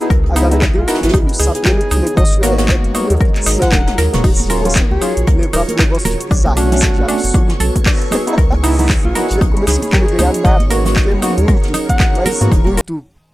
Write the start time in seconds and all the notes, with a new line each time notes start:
Already playing: B3 D#4 E4 F#4 G#4 B4 E6
0.00 B3 D#4 E4, cabasa
0.10 C#2 A#4, kick, closed hi-hat, cabasa
0.24 C#5, closed hi-hat
0.36 B3 D#4 E4, closed hi-hat, open hi-hat, cabasa
0.51 B3 D#4 E4, closed hi-hat, cabasa
0.61 D#4, kick, snare, clap, closed hi-hat, cabasa
0.77 B1 F#4
0.87 B3 D#4 E4 A#4 B5, snare, closed hi-hat, open hi-hat, cabasa
0.95 snare, closed hi-hat
1.03 G#1, snare, closed hi-hat, cabasa
1.09 snare, closed hi-hat
1.14 B1 D#4, kick, closed hi-hat, cabasa
1.29 closed hi-hat
1.39 C#2 D#4 G#4, open hi-hat, cabasa
1.55 G#4, closed hi-hat, cabasa
1.65 G#4 A#4, kick, snare, clap, closed hi-hat, cabasa
1.81 closed hi-hat
1.91 C#2 D#4, closed hi-hat, open hi-hat, cabasa
2.07 closed hi-hat, cabasa
2.17 G#1 G#3 D#4 F#4 A#4 D#5, kick, closed hi-hat, cabasa
2.32 closed hi-hat
2.42 A#3 B3 F#4 A#4, snare, closed hi-hat, open hi-hat, cabasa
2.58 A#3 B3 F#4, snare, closed hi-hat, open hi-hat, cabasa
2.69 D#4, kick, snare, clap, closed hi-hat, cabasa
2.74 A#5
2.84 F#1, closed hi-hat
2.94 A#3 B3 D#4 F#4, closed hi-hat, open hi-hat, cabasa
3.10 D#2, closed hi-hat, cabasa
3.21 A#4, kick, cabasa
3.36 clap, closed hi-hat
3.46 G#1 D#4, snare, closed hi-hat, open hi-hat, cabasa
3.61 F#5, kick, snare, closed hi-hat, cabasa
3.72 D#1 D#4, kick, snare, clap, closed hi-hat, high tom, cabasa
3.87 snare, closed hi-hat, high tom
3.97 D#2 A#4, snare, closed hi-hat, open hi-hat, cabasa
4.13 D#1 A#3 B3 F#4, snare, closed hi-hat, mid tom, cabasa
4.24 D#1 D#4 F4 C#5 C#6, kick, closed hi-hat, crash, cabasa
4.39 closed hi-hat, high conga
4.49 F#3 C#4 F4 A#4, closed hi-hat, open hi-hat, cabasa
4.65 F#3 C#4 F4, closed hi-hat, low conga, cabasa
4.76 D#4, kick, snare, clap, closed hi-hat, cabasa
4.91 C#2 G#4, high conga
5.01 F#3 C#4 D#4 F4, closed hi-hat, open hi-hat, cabasa
5.17 A#1, closed hi-hat, cabasa
5.27 C#2 A#4, kick, closed hi-hat, high conga, cabasa
5.43 closed hi-hat
5.53 D#1 D#4 A#4, open hi-hat, low conga, cabasa
5.68 A#4, closed hi-hat, high conga, cabasa
5.79 D#4, kick, snare, clap, closed hi-hat, cabasa
5.95 closed hi-hat
6.05 D#1 A#4, closed hi-hat, open hi-hat, high conga, low conga, cabasa
6.21 closed hi-hat, cabasa
6.31 B1 B3 D4 F#4 A4, kick, closed hi-hat, cabasa
6.46 closed hi-hat, high conga
6.56 A3 C#4 D4 F#4, closed hi-hat, open hi-hat, cabasa
6.72 A3 C#4 D4, snare, closed hi-hat, low conga, cabasa
6.82 A4, kick, snare, clap, closed hi-hat, cabasa
6.89 B4
6.98 A1 F#4, high conga
7.04 A3 E6, closed hi-hat
7.08 C#4 D4, open hi-hat, cabasa
7.13 A5
7.24 F#1, closed hi-hat, cabasa
7.34 D4, kick, closed hi-hat, high conga, cabasa
7.49 snare, closed hi-hat
7.60 B1 A4, closed hi-hat, open hi-hat, low conga, cabasa
7.76 kick, closed hi-hat, high conga, cabasa
7.86 D4, kick, snare, clap, closed hi-hat, cabasa
8.02 closed hi-hat
8.11 C#4 D#4 E4 G#4, closed hi-hat, open hi-hat, high conga, low conga, cabasa
8.27 B3 D#4 E4 G#4, closed hi-hat, cabasa
8.38 C#2 A#4, kick, closed hi-hat, cabasa
8.53 closed hi-hat, high conga
8.63 B3 D#4 E4 C#5, closed hi-hat, open hi-hat, cabasa
8.79 B3 D#4 E4, closed hi-hat, low conga, cabasa
8.89 D#4, kick, snare, clap, closed hi-hat, cabasa
9.05 B1 F#4, high conga
9.15 B3 D#4 E4 A#4 B5, closed hi-hat, open hi-hat, cabasa
9.31 G#1, closed hi-hat, cabasa
9.41 B1 D#4, kick, closed hi-hat, high conga, cabasa
9.57 closed hi-hat
9.67 C#2 D#4 G#4, snare, closed hi-hat, open hi-hat, low conga, cabasa
9.82 G#4, closed hi-hat, high conga, cabasa
9.92 G#4 A#4, kick, clap, closed hi-hat, cabasa
10.08 closed hi-hat
10.18 C#2 D#4, closed hi-hat, open hi-hat, high conga, low conga, cabasa
10.34 closed hi-hat, cabasa
10.44 G#1 D#4 F#4 A#4 D#5, kick, closed hi-hat, cabasa
10.60 closed hi-hat, high conga
10.70 A#3 B3 F#4 A#4, closed hi-hat, open hi-hat, cabasa
10.85 A#3 B3 F#4, snare, open hi-hat, low conga, cabasa
10.96 D#4, kick, snare, clap, closed hi-hat, cabasa
11.12 F#1, high conga
11.22 A#3 B3 D#4 F#4, closed hi-hat, open hi-hat, cabasa
11.38 D#2 A#5, closed hi-hat, cabasa
11.48 A#4, kick, closed hi-hat, high conga, cabasa
11.63 snare, closed hi-hat
11.74 D#4, closed hi-hat, open hi-hat, low conga, cabasa
11.89 F#5, kick, closed hi-hat, high conga, cabasa
11.99 D#4, kick, snare, clap, closed hi-hat, cabasa
12.15 closed hi-hat
12.26 A#4, closed hi-hat, open hi-hat, high conga, low conga, cabasa
12.41 G#2 A#3 B3 F#4, closed hi-hat, cabasa
12.52 D#1 D#4 F4 C#5, kick, closed hi-hat, cabasa
12.67 closed hi-hat, high conga
12.77 F#3 C#4 A#4, closed hi-hat, open hi-hat, cabasa